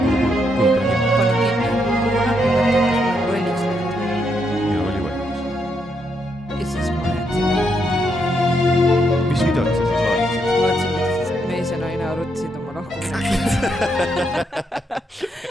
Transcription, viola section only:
\new Staff \with { instrumentName = "Viola section" } { \time 6/8 \key des \major \tempo 4. = 76 c'4. bes4.~ | bes2. | f4. aes4. | f2~ f16 r8. |
\key f \phrygian des'8 ees'8 f'8 ges'8 aes'8 ges'8 | f'2~ f'8 ees'8 | <bes bes'>8 <des' des''>8 <bes bes'>8 <ges' bes'>8 <ees' ges'>8 <ges' bes'>8 | <a a'>8 <c' c''>8 <a a'>8 <c' c''>8 <a a'>8 <c' c''>8 |
<c' bes'>4. <c' aes'>4. | }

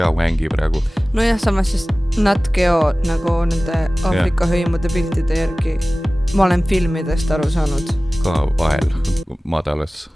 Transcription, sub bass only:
\new Staff \with { instrumentName = "Sub bass" } { \clef bass \time 4/4 \key c \lydian \tempo 4 = 130 r16 e,,16 e,,16 r8 e,,16 e,,16 r8 e,,16 e,,16 r8 e,,16 e,,16 r16 | r16 e,,16 e,,16 r8 e,,16 e,,16 r8 e,,16 e,,16 r8 e,,16 e,,16 r16 | r16 e,,16 e,,16 r8 e,,16 e,,16 r8 e,,16 e,,16 r8 e,,16 e,,16 r16 | r16 e,,16 e,,16 r8 e,,16 e,,16 r8 e,,16 e,,16 r8 e,,16 e,,16 r16 |
r16 e,,16 e,,16 r8 e,,16 e,,16 r8 e,,16 e,,16 r8 e,,16 e,,16 r16 | }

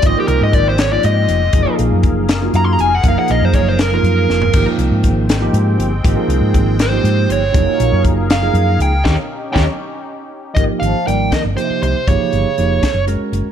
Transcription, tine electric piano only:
\new Staff \with { instrumentName = "Tine electric piano" } { \time 6/8 \key aes \major \tempo 4. = 80 << { r2. | r2. | r2. | r2. |
r2. | r2. | <des' ees' g'>8 r8 <des' ees' g'>8 r4. | r2. |
r2 bes''4 | } \\ { <f bes ees' f'>16 <f bes ees' bes'>4~ <f bes ees' bes'>16 r16 <f bes ees' f'>4 r16 | <f bes ees' aes'>16 <f bes ees' aes'>4~ <f bes ees' aes'>16 r16 <bes ees' f' ges'>4 r16 | <f bes ees' bes'>16 <f bes ees' aes'>4~ <f bes ees' aes'>16 r16 <f bes ees' f'>4 r16 | <f bes ees' g'>16 <f bes ees' bes'>4~ <f bes ees' bes'>16 r16 <f bes ees' g'>4 r16 |
<f bes ees' g'>16 <f bes ees' aes'>4~ <f bes ees' aes'>16 r16 <f bes ees' g'>4 r16 | <f bes ees' aes'>16 <bes ees' f' ges'>4~ <bes ees' f' ges'>16 r16 <f bes ees' aes'>4 r16 | r2. | <f bes ees' g'>8. r16 <f bes ees' bes'>8. r16 <f bes ees' g'>8. r16 |
<f bes ees' g'>8. r16 <f bes ees' g'>8 r8 <aes des' ges' bes'>8. r16 | } >> }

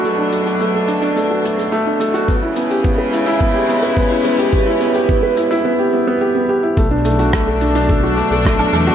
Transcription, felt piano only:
\new Staff \with { instrumentName = "Felt piano" } { \time 4/4 \key b \minor \tempo 4 = 107 a16 d'16 a16 fis'16 a16 a'16 d'16 d'16 a16 fis'16 a16 a'16 a16 d'16 a16 fis'16 | b16 e'16 b16 g'16 b16 b'16 e'16 e'16 b16 g'16 b16 b'16 b16 e'16 b16 g'16 | b16 e'16 b16 g'16 b16 b'16 e'16 e'16 b16 g'16 b16 b16 g'16 b16 g'16 e'16 | a16 d'16 a16 fis'16 a16 a'16 d'16 d'16 a16 fis'16 a16 a'16 a16 d'16 a16 fis'16 | }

